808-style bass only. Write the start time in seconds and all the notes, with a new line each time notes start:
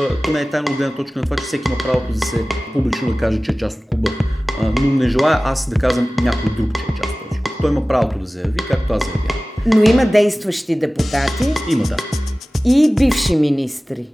1.94 C2
2.36 C2
2.79 B1
3.07 C2
3.49 C2
4.20 G1
4.63 G1
5.05 F1
5.33 G1
5.76 A1
6.18 B1
6.47 C2
6.89 C2
7.31 B1
7.60 C2
8.02 C2
8.73 G1
9.15 G1
9.58 F1
10.99 C2
11.84 B1
12.13 C2
12.97 F1
13.26 G1